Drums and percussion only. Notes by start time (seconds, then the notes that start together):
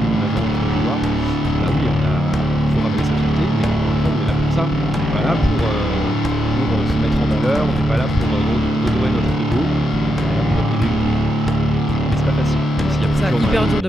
0.13 cajon slap
0.37 cajon bass
0.79 cajon slap
1.04 cajon slap
1.45 cajon bass
1.68 cajon bass
2.10 cajon slap
2.34 cajon slap
2.75 cajon slap
2.98 cajon bass
3.40 cajon slap
3.64 cajon slap
4.05 cajon bass
4.28 cajon bass
4.70 cajon slap
4.94 cajon slap
5.35 cajon slap
5.59 cajon bass
6.01 cajon slap
6.25 cajon slap
6.66 cajon slap
6.90 cajon bass, cajon slap
7.12 cajon slap
7.32 cajon slap
7.44 cajon slap
7.55 cajon slap
7.76 cajon bass
7.97 cajon bass
8.09 cajon bass
8.21 cajon bass
8.87 cajon slap
9.28 cajon bass
9.52 cajon bass
9.94 cajon slap
10.18 cajon slap
10.59 cajon slap
10.82 cajon bass
11.24 cajon slap
11.48 cajon slap
11.89 cajon bass
12.12 cajon bass
12.55 cajon slap
12.79 cajon slap
13.21 cajon slap
13.44 cajon bass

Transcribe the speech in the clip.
mis en avant sans le vouloir. Bah oui on a il faut ravaler sa fierté mais encore une fois on est là pour ça. On n'est pas là pour euh, pour euh, se mettre en valeur on n'est pas là pour euh, red- redorer notre ego on est là pour aider une cause mais c'est pas facile même Ouais, y a plus dans la hyper vie, dur de